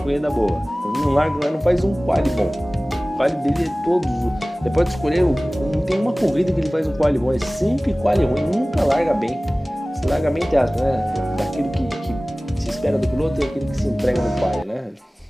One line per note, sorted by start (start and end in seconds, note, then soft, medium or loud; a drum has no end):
0.00 1.73 F#3 medium
0.00 1.74 A#3 medium
0.00 1.75 B3 medium
0.00 1.76 D#4 medium
0.28 0.63 G#5 loud
0.28 muted fingered electric bass stroke soft
0.48 0.63 G#1 medium
0.48 kick medium
0.66 1.37 B5 loud
1.03 1.34 F#1 medium
1.03 kick medium
1.41 1.80 D#5 medium
1.41 cross-stick loud
1.61 1.75 A#1 medium
1.77 2.09 B1 medium
1.77 2.15 F#3 soft
1.77 2.16 A#3 soft
1.77 2.16 B3 soft
1.77 2.16 C#4 medium
1.77 2.16 C#5 medium
1.77 kick medium
2.13 2.47 C#2 loud
2.13 5.10 F3 medium
2.13 5.11 G#3 medium
2.13 8.12 G#3 medium
2.13 5.12 C4 medium
2.13 8.12 G#4 medium
2.13 2.55 D#5 medium
2.13 11.12 G#5 medium
2.13 kick loud
2.13 closed hi-hat medium
2.19 5.13 D#4 medium
2.37 cross-stick medium
2.53 2.93 F5 medium
2.53 closed hi-hat medium
2.74 2.88 C2 medium
2.74 kick medium
2.91 3.24 G#5 loud
2.91 cross-stick loud
2.91 closed hi-hat medium
3.23 3.30 F#5 medium
3.28 3.66 F5 medium
3.28 muted fingered electric bass stroke soft
3.28 closed hi-hat medium
3.48 3.63 C#2 medium
3.48 kick medium
3.66 4.01 G#5 loud
3.66 closed hi-hat medium
4.03 4.34 C2 medium
4.03 4.38 F#5 medium
4.03 kick medium
4.03 closed hi-hat medium
4.41 4.60 F5 medium
4.41 cross-stick loud
4.41 closed hi-hat medium
4.61 4.75 D#2 medium
4.61 4.96 F#5 medium
4.78 5.09 C2 medium
4.78 closed hi-hat medium
4.99 5.15 F5 medium
5.13 5.46 C#2 medium
5.13 8.12 C3 medium
5.13 8.10 F3 medium
5.13 8.11 G#3 medium
5.13 5.51 D#5 medium
5.13 closed hi-hat medium
5.18 8.13 D#4 medium
5.37 cross-stick medium
5.53 7.11 C#5 loud
5.53 closed hi-hat medium
5.74 5.88 C2 medium
5.74 kick medium
5.91 cross-stick loud
5.91 closed hi-hat medium
6.28 muted fingered electric bass stroke soft
6.28 closed hi-hat medium
6.48 6.62 C#2 medium
6.48 kick medium
6.65 closed hi-hat medium
7.03 7.34 C2 medium
7.03 kick medium
7.03 closed hi-hat medium
7.41 7.76 D#5 medium
7.41 cross-stick loud
7.41 closed hi-hat medium
7.61 7.75 D#2 loud
7.78 8.09 F1 medium
7.78 8.17 C#5 medium
7.78 closed hi-hat medium
8.13 8.46 F#1 medium
8.13 9.98 F3 medium
8.13 9.99 G#3 medium
8.13 10.00 A#3 medium
8.13 14.12 C#4 medium
8.13 11.13 A#4 medium
8.13 8.55 D#5 medium
8.13 kick loud
8.13 closed hi-hat medium
8.19 10.01 C#4 medium
8.37 cross-stick medium
8.53 8.92 F5 medium
8.53 closed hi-hat medium
8.74 8.88 F1 medium
8.74 kick medium
8.90 9.30 G#5 loud
8.90 cross-stick loud
8.90 closed hi-hat medium
9.28 9.65 F5 medium
9.28 muted fingered electric bass stroke soft
9.28 closed hi-hat medium
9.48 9.62 F#1 medium
9.48 kick medium
9.65 9.88 G#5 loud
9.65 closed hi-hat medium
9.86 10.05 F#5 medium
10.02 10.34 F1 medium
10.02 11.15 F3 soft
10.02 11.16 G#3 soft
10.02 11.16 A#3 soft
10.02 11.16 D#4 soft
10.02 10.43 D#5 medium
10.02 kick medium
10.02 closed hi-hat medium
10.41 10.46 F#5 medium
10.41 cross-stick loud
10.41 closed hi-hat medium
10.45 10.80 F5 medium
10.61 10.78 G#1 medium
10.78 11.09 F#1 medium
10.78 11.38 F#5 medium
10.78 closed hi-hat medium
11.13 11.47 G#1 medium
11.13 14.10 D#3 medium
11.13 14.11 F#3 medium
11.13 14.12 A#3 medium
11.13 14.13 G#4 medium
11.13 14.13 D#5 medium
11.13 closed hi-hat medium
11.19 14.13 C#4 medium
11.36 11.53 G#5 medium
11.53 12.36 F5 medium
11.53 closed hi-hat medium
11.74 11.88 F#1 medium
11.74 kick medium
11.91 cross-stick loud
11.91 closed hi-hat medium
12.28 muted fingered electric bass stroke soft
12.28 closed hi-hat medium
12.38 closed hi-hat medium
12.48 12.62 G#1 medium
12.48 kick medium
12.48 closed hi-hat medium
12.57 closed hi-hat medium
12.66 13.43 D#5 medium
12.66 closed hi-hat medium
12.86 13.00 G#2 medium
13.03 13.20 G#1 medium
13.03 kick medium
13.03 closed hi-hat medium
13.24 13.38 C2 medium
13.41 13.78 C#5 medium
13.41 cross-stick loud
13.41 closed hi-hat medium
13.61 13.75 C#2 medium
13.61 closed hi-hat soft
13.78 14.09 G#2 loud
13.78 14.18 D#5 medium
13.78 kick medium
13.78 closed hi-hat medium
14.13 14.63 C#2 medium
14.13 14.63 F3 medium
14.13 14.63 G#3 medium
14.13 14.63 C4 medium
14.13 14.63 G#4 medium
14.13 14.63 C5 medium
14.13 14.55 F5 medium
14.13 kick loud
14.13 closed hi-hat medium
14.13 crash medium
14.18 14.63 D#4 medium
14.37 snare medium
14.53 14.63 F5 medium
14.53 14.58 A5 medium
14.53 closed hi-hat medium
14.57 14.63 G#5 medium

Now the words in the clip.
corrida boa. Ele não larga, não faz um quali bom. O quali dele é todos. Você pode escolher, não tem uma corrida que ele faz um quali bom, é sempre quali ruim, nunca larga bem. Se larga bem, entre aspas, né? Daquilo que, que se espera do piloto e aquilo que se entrega no quali, né?